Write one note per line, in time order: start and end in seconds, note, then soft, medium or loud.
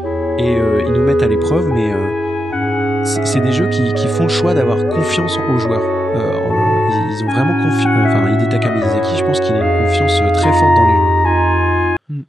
0.03 1.73 E2 soft
0.03 0.46 E4 soft
0.03 0.82 G#4 soft
0.03 0.89 C#5 medium
0.45 0.88 F#4 soft
0.86 1.70 G#4 soft
0.86 1.31 G#4 soft
0.86 1.73 B4 soft
1.29 2.55 E4 soft
1.71 2.52 F#2 soft
1.71 2.37 G#4 soft
1.71 2.52 G#5 medium
2.52 4.86 G#2 soft
2.52 3.34 C#4 soft
2.52 4.10 G#4 soft
2.52 3.12 F#5 medium
3.15 3.35 E5 soft
3.32 4.92 B3 soft
3.32 3.96 D#5 medium
3.95 4.13 C#5 soft
4.13 4.93 G#4 soft
4.13 4.92 B4 medium
4.90 6.46 F#2 soft
4.90 5.28 F#4 soft
4.90 5.68 A4 soft
4.90 5.67 D#5 medium
5.29 5.69 E4 soft
5.65 6.10 F#4 soft
5.65 6.49 A4 soft
5.65 6.49 C#5 medium
6.09 6.52 A4 soft
6.49 7.00 G#2 soft
6.49 6.92 F#4 soft
6.49 7.00 A4 soft
6.49 7.00 A5 medium
6.90 7.29 D#4 soft
7.27 8.78 A2 soft
7.27 8.55 C#4 soft
7.27 8.78 F#4 soft
7.27 7.87 G#5 medium
7.85 8.04 F#5 medium
8.04 8.65 E5 medium
8.64 8.84 D#5 medium
8.80 9.60 F#2 soft
8.80 9.20 E4 medium
8.80 9.62 F#4 medium
8.80 9.63 C#5 medium
9.18 9.60 F#4 soft
9.59 11.97 F2 soft
9.59 11.25 D#4 medium
9.59 10.44 G#4 medium
9.59 10.43 F5 medium
10.42 10.86 F4 medium
10.42 11.27 A#5 medium
10.85 11.26 G4 medium
11.25 11.97 D#4 medium
11.25 11.97 F4 medium
11.25 11.97 G#5 medium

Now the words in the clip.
Et ils nous mettent à l'épreuve mais c'est des jeux qui, qui font le choix d'avoir confiance aux joueurs. Ils, ont vraiment confiance enfin Hidetaka Miyazaki je pense qu'il a une confiance très forte dans les joueurs mm.